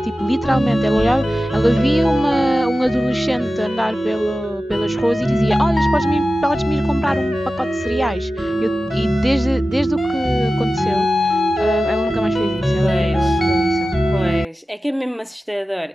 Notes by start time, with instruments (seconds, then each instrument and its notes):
Already playing: upright bass E2, soprano saxophone G#4
0.18 vibraphone E4, soprano saxophone G#4
0.44 upright bass C#2, vibraphone C#4, soprano saxophone C#5
0.70 vibraphone E4
0.97 upright bass G#1, viola E4
1.23 vibraphone G#4, soprano saxophone B4
1.50 upright bass C#2, vibraphone E4, viola E4, soprano saxophone C#5
1.77 vibraphone F#4, viola B4, soprano saxophone E5
2.04 vibraphone E4, soprano saxophone G#5
2.32 upright bass F#2, vibraphone E4, soprano saxophone F#5
2.84 upright bass C#2, vibraphone F#4, soprano saxophone D#5
3.11 vibraphone E4
3.37 upright bass F#2, vibraphone F#4, soprano saxophone C#5
3.66 soprano saxophone B4
3.90 vibraphone E4, soprano saxophone C#5
4.17 upright bass C#2, vibraphone G#4
4.44 vibraphone F#4
4.70 upright bass G#1, vibraphone E4, soprano saxophone B4
4.98 soprano saxophone D#5
5.23 upright bass C#2, vibraphone F#4, soprano saxophone E5
5.49 vibraphone F#4, soprano saxophone G#5
5.75 vibraphone E4, soprano saxophone A#5
6.01 upright bass F#2, vibraphone E4, soprano saxophone G#5
6.53 upright bass C#2, vibraphone F#4, soprano saxophone E5
6.79 vibraphone E4
7.06 upright bass F#2, vibraphone F#4, soprano saxophone D#5
7.33 soprano saxophone C#5
7.58 vibraphone E4, soprano saxophone D#5
7.84 upright bass C#2, vibraphone G#4
8.11 vibraphone F#4
8.38 upright bass G#1, vibraphone E4, soprano saxophone C#5
8.90 upright bass C#2, vibraphone F#4, soprano saxophone E5
9.18 vibraphone F#4
9.44 vibraphone E4
9.71 upright bass F#2, vibraphone E4
9.98 soprano saxophone F#5
10.24 upright bass C#2, vibraphone F#4
10.51 vibraphone E4
10.77 upright bass F#2, vibraphone F#4, soprano saxophone G#5
11.30 vibraphone E4
11.56 upright bass C#2, vibraphone G#4, soprano saxophone E5
11.83 vibraphone F#4
12.09 upright bass G#1, vibraphone E4, soprano saxophone E5
12.35 soprano saxophone B4
12.61 upright bass C#2, vibraphone F#4, soprano saxophone C#5
12.87 vibraphone F#4, soprano saxophone E5
13.13 vibraphone E4, soprano saxophone G#5
13.39 upright bass F#2, vibraphone E4, soprano saxophone F#5
13.92 upright bass C#2, vibraphone F#4, soprano saxophone E5
14.18 vibraphone E4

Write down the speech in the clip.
Tipo, literalmente, ela olhava, ela via uma, um adolescente andar pelo, pelas ruas e dizia: Olha, podes-me ir, podes ir comprar um pacote de cereais. Eu- e desde, desde o que aconteceu, ah, ela nunca mais fez isso. Ela Pois. aprendeu a, a lição. Pois, é que é mesmo assustador.